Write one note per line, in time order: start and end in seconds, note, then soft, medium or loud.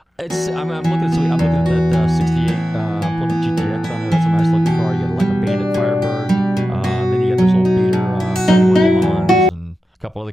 0.30 1.38 E2 medium
0.30 1.65 F#4 medium
0.84 1.93 E3 medium
1.12 2.20 B3 soft
1.39 2.48 E2 medium
1.66 2.48 F#4 soft
1.93 3.02 E3 medium
2.21 3.29 B3 soft
2.48 3.56 A2 medium
2.48 3.83 E4 medium
3.02 4.10 E3 medium
3.30 4.38 B3 soft
3.57 4.65 A2 medium
3.84 4.66 E4 medium
4.12 4.72 E3 medium
4.39 5.46 B3 soft
4.66 5.73 B2 medium
4.66 6.01 G4 medium
5.20 6.28 G3 medium
5.47 6.62 D4 soft
5.74 6.55 B2 medium
6.02 6.62 G4 medium
6.29 6.62 G3 medium
6.57 6.83 B2 medium
6.84 7.92 B2 medium
6.84 8.20 F#4 medium
7.38 8.47 F#3 medium
7.65 8.74 D#4 soft
7.93 9.08 B2 medium
8.20 8.36 E4 medium
8.36 9.08 F#4 soft
8.48 9.32 F#3 medium
8.48 8.55 D#4 medium
8.75 9.31 E4 medium
9.02 9.49 E2 medium
9.29 9.49 G3 soft
9.29 9.49 F#4 medium